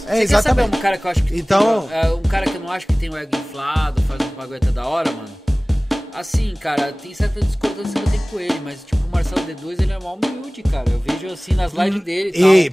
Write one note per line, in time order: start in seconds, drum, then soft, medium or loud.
0.07 open hi-hat medium
0.29 kick medium
0.29 open hi-hat medium
0.51 kick medium
0.51 open hi-hat medium
0.62 snare soft
0.73 snare loud
0.73 open hi-hat medium
0.94 open hi-hat medium
1.16 kick loud
1.16 open hi-hat medium
1.38 open hi-hat medium
1.60 snare loud
1.60 open hi-hat medium
1.81 open hi-hat medium
2.03 kick medium
2.03 open hi-hat medium
2.24 kick medium
2.24 open hi-hat medium
2.36 snare soft
2.46 snare loud
2.46 open hi-hat medium
2.67 open hi-hat medium
2.89 kick loud
2.89 open hi-hat medium
3.12 open hi-hat medium
3.32 snare loud
3.32 open hi-hat medium
3.54 open hi-hat medium
3.76 kick medium
3.76 open hi-hat medium
3.97 kick medium
3.97 open hi-hat medium
4.09 snare soft
4.20 snare loud
4.20 open hi-hat medium
4.41 open hi-hat medium
4.62 kick loud
4.62 open hi-hat medium
4.84 open hi-hat medium
5.05 snare loud
5.05 open hi-hat medium
5.27 open hi-hat medium
5.47 kick medium
5.47 open hi-hat medium
5.69 kick medium
5.69 open hi-hat medium
5.91 snare loud
5.91 open hi-hat medium
6.13 open hi-hat medium
6.34 kick loud
6.34 open hi-hat medium
6.56 open hi-hat medium
6.77 snare loud
6.77 open hi-hat medium
6.99 open hi-hat medium
7.20 kick medium
7.20 open hi-hat medium
7.42 kick medium
7.42 open hi-hat medium
7.63 snare loud
7.63 open hi-hat medium
7.85 open hi-hat medium
7.85 high tom medium
7.96 snare medium
8.06 kick loud
8.06 open hi-hat medium
8.06 crash medium
8.28 open hi-hat medium
8.49 snare loud
8.49 open hi-hat medium
8.71 open hi-hat medium
8.93 kick medium
8.93 open hi-hat medium
9.14 kick medium
9.14 open hi-hat medium
9.26 snare soft
9.36 snare loud
9.36 open hi-hat medium
9.58 open hi-hat medium
9.79 kick loud
9.79 open hi-hat medium
10.01 open hi-hat medium
10.22 snare loud
10.22 open hi-hat medium
10.44 open hi-hat medium
10.65 kick medium
10.65 open hi-hat medium
10.86 kick medium
10.86 open hi-hat medium
11.08 snare loud
11.08 open hi-hat medium
11.29 open hi-hat medium
11.50 kick loud
11.50 open hi-hat medium